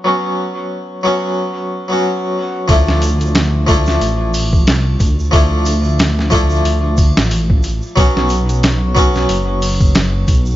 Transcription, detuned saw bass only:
2.69 D2
4.01 A1
4.67 C2
5.00 D2
5.33 D2
6.65 D2
7.17 A1
7.64 A1
7.97 B1
9.29 F#1
9.95 F#1
10.28 B1

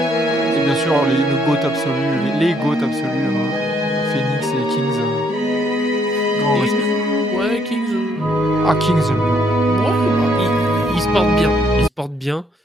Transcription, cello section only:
0.09 A#3
0.51 C#4
0.92 C#4
1.75 E4
2.17 G#3
2.60 A#3
3.05 G3
3.52 G#3
4.41 A#3
5.33 B3
6.30 B3
6.78 C#4
7.26 B3
7.73 A#3
8.21 D#3
9.17 B3
10.05 A#3
10.94 G#3
11.80 D#3

